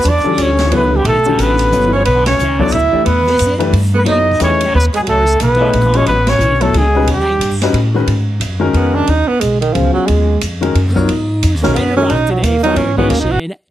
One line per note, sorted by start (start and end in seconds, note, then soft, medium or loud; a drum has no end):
0.00 0.24 E2 medium
0.00 0.39 D4 medium
0.00 0.10 B4 medium
0.05 0.44 D5 medium
0.05 ride medium
0.24 0.69 D3 medium
0.24 0.69 G3 medium
0.24 0.69 C#4 medium
0.24 0.69 F#4 medium
0.24 0.69 A4 medium
0.24 muted upright bass stroke soft
0.37 0.70 D2 medium
0.37 0.69 C#4 medium
0.37 hi-hat pedal medium
0.37 ride medium
0.42 0.74 C#5 medium
0.58 snare medium
0.58 ride soft
0.70 1.04 C#2 medium
0.70 0.90 F#3 medium
0.70 0.93 B3 medium
0.70 0.90 B3 medium
0.70 0.91 E4 medium
0.70 0.91 A4 medium
0.70 0.91 C#5 medium
0.70 ride medium
0.76 0.98 B4 medium
0.92 1.04 G3 medium
0.96 1.07 G4 medium
1.04 1.37 B1 medium
1.04 1.40 A3 medium
1.04 1.42 A4 medium
1.04 ride medium
1.26 1.70 D3 medium
1.26 1.70 G3 medium
1.26 1.70 C#4 medium
1.26 1.70 F#4 medium
1.26 1.70 A4 medium
1.39 1.71 A1 medium
1.39 1.92 B3 medium
1.39 1.94 B4 medium
1.39 hi-hat pedal medium
1.39 ride medium
1.59 ride medium
1.72 2.05 G1 medium
1.72 1.91 F#3 medium
1.72 1.91 B3 soft
1.72 1.92 E4 medium
1.72 1.91 A4 medium
1.72 1.91 C#5 medium
1.72 hi-hat pedal medium
1.92 2.04 C#4 medium
1.92 2.05 C#5 medium
2.05 2.38 B1 medium
2.05 2.24 B3 medium
2.05 2.25 B4 loud
2.05 ride medium
2.26 2.60 C#4 medium
2.26 2.61 C#5 loud
2.26 snare medium
2.26 ride medium
2.39 2.72 C#2 medium
2.39 hi-hat pedal medium
2.59 2.71 F#3 medium
2.59 2.71 B3 medium
2.59 2.73 D4 medium
2.59 2.71 E4 medium
2.59 2.72 A4 medium
2.59 2.72 C#5 medium
2.59 2.74 D5 medium
2.59 kick medium
2.72 2.92 D2 medium
2.72 3.03 E4 medium
2.72 3.05 E5 loud
2.72 ride medium
2.92 3.04 E3 medium
2.92 3.05 A3 medium
2.92 3.05 D4 medium
2.92 3.04 G4 medium
2.92 3.05 D5 medium
2.92 muted upright bass stroke soft
3.04 3.38 E2 medium
3.04 3.55 B3 medium
3.04 3.56 B4 medium
3.04 ride medium
3.27 snare soft
3.39 3.72 F#2 medium
3.39 hi-hat pedal medium
3.39 ride medium
3.59 3.71 E3 medium
3.59 3.71 A3 medium
3.59 3.72 D4 medium
3.59 3.71 G4 medium
3.59 3.71 B4 medium
3.59 ride soft
3.72 4.05 G2 medium
3.72 ride medium
3.94 4.00 B3 medium
3.98 4.03 B4 medium
4.04 4.39 F#2 medium
4.04 4.24 F#3 medium
4.04 4.25 B3 medium
4.04 4.38 D#4 medium
4.04 4.24 E4 medium
4.04 4.25 A4 medium
4.04 4.25 C#5 medium
4.04 ride medium
4.11 4.40 D#5 medium
4.39 4.72 E2 medium
4.39 4.58 E3 medium
4.39 4.58 A3 medium
4.39 4.72 C#4 medium
4.39 4.58 D#4 medium
4.39 4.59 G#4 medium
4.39 4.59 B4 medium
4.39 4.73 C#5 loud
4.39 hi-hat pedal medium
4.39 ride medium
4.60 ride medium
4.74 4.93 D#2 medium
4.74 4.84 B3 medium
4.74 4.84 B4 medium
4.94 5.00 G#3 medium
4.94 5.01 G#4 medium
4.94 ride soft
5.07 5.39 C#2 medium
5.07 5.38 A3 medium
5.07 5.39 A4 medium
5.07 ride medium
5.40 5.72 B1 medium
5.40 5.96 B3 medium
5.40 5.98 B4 medium
5.40 hi-hat pedal medium
5.40 ride medium
5.60 5.72 A3 medium
5.60 5.72 D#4 medium
5.60 5.72 G#4 medium
5.60 5.72 C#5 medium
5.60 5.73 E5 medium
5.73 6.05 A#1 loud
5.73 ride medium
5.93 6.06 G#3 medium
5.93 6.07 C#4 medium
5.93 6.06 C#4 medium
5.93 6.06 F#4 medium
5.93 6.06 B4 medium
5.93 6.07 C#5 medium
5.93 6.06 D#5 medium
5.93 ride soft
6.06 6.38 A1 medium
6.06 6.30 B3 medium
6.06 6.31 B4 loud
6.06 ride medium
6.27 6.62 C#4 medium
6.27 6.63 C#5 medium
6.27 snare medium
6.27 ride medium
6.39 6.72 B1 loud
6.39 hi-hat pedal medium
6.61 6.73 F#3 medium
6.61 6.77 A3 medium
6.61 6.73 B3 medium
6.61 6.73 E4 medium
6.61 6.79 A4 medium
6.61 6.73 A4 medium
6.61 6.73 C#5 medium
6.61 ride soft
6.74 7.06 C#2 medium
6.74 7.07 G#3 medium
6.74 7.09 G#4 medium
6.74 ride medium
6.94 7.06 G3 medium
6.94 7.06 C#4 medium
6.94 7.07 D#4 medium
6.94 7.07 F#4 medium
6.94 7.07 B4 medium
7.06 7.38 D#2 medium
7.06 7.58 G3 medium
7.06 ride medium
7.12 7.60 G4 medium
7.39 7.72 G2 medium
7.39 hi-hat pedal medium
7.39 ride medium
7.61 7.73 G3 medium
7.61 7.73 C#4 medium
7.61 7.73 D#4 medium
7.61 7.74 F#4 medium
7.61 7.74 B4 medium
7.61 snare soft
7.61 ride soft
7.73 8.06 A2 medium
7.73 ride medium
7.94 8.06 D#3 medium
7.94 8.06 G#3 medium
7.94 8.06 C#4 medium
7.94 8.07 F#4 medium
7.94 8.07 B4 medium
8.07 8.39 G#2 medium
8.07 ride medium
8.40 8.73 F#2 medium
8.40 hi-hat pedal medium
8.40 ride medium
8.59 9.04 D#3 medium
8.59 9.04 G#3 medium
8.59 9.05 C#4 medium
8.59 9.05 F#4 medium
8.59 9.05 A#4 medium
8.73 9.07 F2 medium
8.73 8.96 B3 medium
8.73 ride soft
8.95 9.11 D4 medium
9.07 9.27 D#2 medium
9.07 9.29 D#4 medium
9.07 ride medium
9.28 9.42 B3 medium
9.40 9.74 B1 medium
9.40 9.60 G#3 medium
9.40 hi-hat pedal medium
9.40 ride medium
9.61 9.74 D#3 medium
9.61 ride soft
9.73 9.94 C#2 medium
9.73 10.24 C#3 soft
9.73 9.92 F3 medium
9.73 10.25 F#3 soft
9.73 10.25 B3 soft
9.73 10.25 F4 soft
9.73 10.25 G#4 medium
9.73 ride medium
9.93 10.08 F#3 medium
10.06 10.41 D#2 medium
10.06 10.41 G#3 medium
10.06 ride medium
10.41 10.74 F2 medium
10.41 hi-hat pedal medium
10.41 ride medium
10.61 10.73 D#3 medium
10.61 10.74 G#3 medium
10.61 10.74 C#4 medium
10.61 10.74 F#4 medium
10.61 10.74 A#4 medium
10.61 ride soft
10.74 11.07 F#2 medium
10.74 ride medium
10.95 11.07 F#3 medium
10.95 11.07 B3 medium
10.95 11.07 F4 medium
10.95 11.08 A#4 medium
10.95 11.08 C#5 medium
10.95 kick medium
11.08 11.41 G#2 medium
11.08 ride medium
11.43 11.54 F2 medium
11.43 hi-hat pedal medium
11.43 ride medium
11.54 11.65 D#2 medium
11.63 11.75 B1 medium
11.63 11.75 D#3 medium
11.63 11.75 G#3 medium
11.63 11.78 C#4 medium
11.63 11.75 C#4 medium
11.63 11.75 F#4 medium
11.63 11.75 A#4 medium
11.63 snare medium
11.76 12.08 F#2 medium
11.76 11.96 B3 medium
11.76 ride medium
11.96 12.08 D#3 medium
11.96 12.08 G#3 medium
11.96 12.11 C#4 medium
11.96 12.09 C#4 medium
11.96 12.09 F#4 medium
11.96 12.09 A#4 medium
12.09 12.42 B1 medium
12.09 12.32 D#4 medium
12.09 ride medium
12.31 12.45 F#3 medium
12.42 12.75 D#2 medium
12.42 12.62 A#3 medium
12.42 hi-hat pedal medium
12.42 ride medium
12.63 12.76 F#3 medium
12.63 12.76 B3 medium
12.63 12.78 D#4 loud
12.63 12.76 F4 medium
12.63 12.76 A#4 medium
12.63 12.76 C#5 medium
12.63 ride soft
12.76 13.09 G#2 medium
12.76 12.97 C#4 medium
12.76 ride medium
12.97 13.09 D#3 medium
12.97 13.09 G#3 medium
12.97 13.11 B3 medium
12.97 13.09 C#4 medium
12.97 13.09 F#4 medium
12.97 13.09 C#5 medium
12.97 kick soft
13.09 13.23 D#2 medium
13.09 13.21 A#3 medium
13.09 ride medium
13.20 13.32 B1 medium
13.20 13.33 D#4 medium
13.31 13.40 G#1 medium
13.31 13.40 F#4 medium